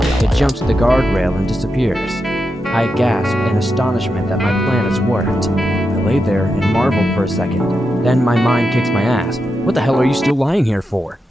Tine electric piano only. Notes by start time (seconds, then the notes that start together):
0.61 C#4 E4 F#4 A4
2.94 G2 B3 D4 F#4 A4
5.27 F#2 A#3 D4 E4 A4
7.60 B2 C#4 D4 F#4 A4
9.93 C#4 E4 F#4 A4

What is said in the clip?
It jumps the guardrail and disappears. I gasp in astonishment that my plan has worked. I lay there and marveled for a second. Then my mind kicks my ass. What the hell are you still lying here for?